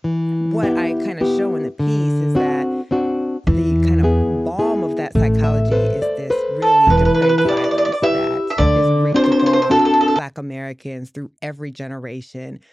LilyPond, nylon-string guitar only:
\new Staff \with { instrumentName = "Nylon-string guitar" } { \time 3/4 \key e \minor \tempo 4 = 106 << { r2. | r2. | r2. | r8 e''4 d''8 b'4 |
r2. | r2. | } \\ { e4 <b e' g'>4 <b e' g'>4 | d4 <c' d' fis'>4 <c' d' fis'>4 | e4 <b e' gis'>4 <b e' gis'>4 | a4 <a' b' c''>4 <a' b' c''>4 |
e4 <e' g' b'>4 <e' g' b'>4 | d4 <c' d' fis'>4 <c' d' fis'>4 | } >> }